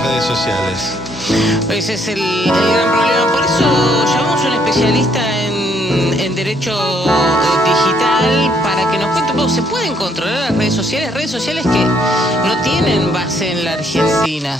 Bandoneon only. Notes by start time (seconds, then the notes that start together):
Already playing: B4 E5 G#5
2.19 A4
2.48 E4 A#4 C#5
3.63 D4 F#4 B4
6.78 G#4
7.07 E4 F#4 A4
8.22 E4 A4
11.38 B4
11.67 F#4 A4 D#5
12.54 D#5
13.69 D#5
13.98 A4 C#5 E5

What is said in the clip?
redes sociales. Ese es el, el gran problema. Por eso llamamos a un especialista en, en derecho eh, digital para que nos cuente un poco, ¿se pueden controlar las redes sociales? Redes sociales que no tienen base en la Argentina,